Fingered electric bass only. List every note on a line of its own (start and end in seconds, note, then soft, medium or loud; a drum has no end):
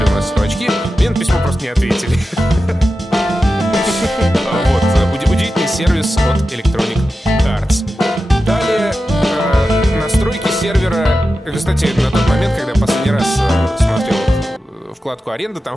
0.07 0.21 G1 loud
0.37 0.51 G1 medium
0.84 muted fingered electric bass stroke soft
0.98 1.12 A1 medium
1.28 1.54 F1 medium
1.90 muted fingered electric bass stroke soft
2.07 2.18 E1 medium
2.38 2.52 F#1 medium
2.51 2.76 F2 loud
2.99 muted fingered electric bass stroke soft
3.42 3.67 G2 medium
4.04 muted fingered electric bass stroke medium
4.22 4.32 F2 medium
4.65 4.79 E2 medium
4.82 4.95 F#2 medium
4.95 5.09 F2 loud
5.26 5.40 F2 medium
5.75 muted fingered electric bass stroke soft
5.87 6.01 G2 medium
6.17 6.42 D2 loud
6.78 muted fingered electric bass stroke soft
6.95 7.06 C2 medium
7.25 7.37 G#1 loud
7.40 7.65 G1 loud
7.86 muted fingered electric bass stroke soft
8.31 8.56 A1 medium
8.91 muted fingered electric bass stroke medium
9.09 9.20 G1 loud
9.53 9.67 F1 medium
9.69 9.80 G#1 medium
9.83 9.97 G1 loud
10.14 10.28 G1 medium
10.62 muted fingered electric bass stroke soft
10.75 10.89 A1 medium
11.05 11.30 E1 medium
11.67 11.81 D2 loud
11.97 12.11 B1 medium
12.14 12.25 A#1 medium
12.75 12.86 A2 medium
12.89 muted fingered electric bass stroke soft
13.06 13.17 A2 loud
13.36 13.47 C2 medium
13.49 13.63 E2 medium
13.81 13.95 A2 loud
14.10 muted fingered electric bass stroke soft
14.28 14.39 A1 medium